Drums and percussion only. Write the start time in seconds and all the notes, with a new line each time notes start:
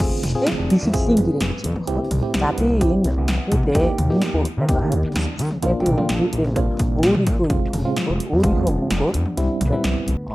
0.00 kick, closed hi-hat, crash
0.23 closed hi-hat, mid tom
0.47 snare, closed hi-hat
0.70 closed hi-hat
0.94 kick, closed hi-hat
1.17 closed hi-hat
1.40 snare, closed hi-hat
1.64 closed hi-hat
1.76 mid tom
1.87 closed hi-hat
2.11 closed hi-hat, mid tom
2.34 snare, closed hi-hat
2.58 closed hi-hat
2.81 kick, closed hi-hat
3.04 closed hi-hat
3.28 snare, closed hi-hat
3.52 kick, closed hi-hat
3.63 mid tom
3.75 kick, closed hi-hat
3.98 closed hi-hat, mid tom
4.22 snare, closed hi-hat
4.45 closed hi-hat
4.68 kick, closed hi-hat
4.92 closed hi-hat
5.16 snare, closed hi-hat
5.39 closed hi-hat
5.51 mid tom
5.63 closed hi-hat
5.86 closed hi-hat, mid tom
5.98 mid tom
6.09 snare, closed hi-hat
6.33 closed hi-hat
6.56 kick, closed hi-hat
6.79 kick, closed hi-hat
7.03 snare, closed hi-hat
7.15 mid tom
7.27 kick, closed hi-hat
7.50 kick, closed hi-hat
7.73 closed hi-hat, mid tom
7.96 snare, closed hi-hat
8.20 closed hi-hat
8.43 kick, closed hi-hat
8.67 closed hi-hat
8.90 snare, closed hi-hat
9.14 closed hi-hat
9.26 mid tom
9.37 closed hi-hat
9.61 closed hi-hat, mid tom
9.84 snare, closed hi-hat
10.08 closed hi-hat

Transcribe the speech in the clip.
гэхдээ бэлгэлийн гэрээ гэж яддаг байхгүй. За би энэ хүүдээ миний хүү одоо ингээ 20 нас хүрсэн те би хүүдээ ингээд өөрийнхөө эд хөрөнгөөр өөрийнхөө мөнгөөр ингээд